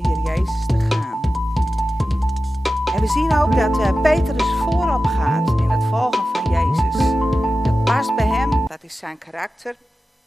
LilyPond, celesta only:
\new Staff \with { instrumentName = "Celesta" } { \time 4/4 \key a \minor \tempo 4 = 138 a''8 c'''8 a''4 b''8 a''8 b''8 a''8 | a''8 c'''8 a''4 b''8 a''8 b''8 a''8 | a''8 c'''8 a''4 b''8 a''8 b''8 a''8 | a''8 c'''8 a''4 b''8 a''8 b''8 a''8 |
a''8 c'''8 a''4 b''8 a''8 b''8 a''8 | }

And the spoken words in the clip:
Heer Jezus te gaan. En we zien ook dat uh, Petrus voorop gaat in het volgen van Jezus. Dat past bij hem, dat is zijn karakter.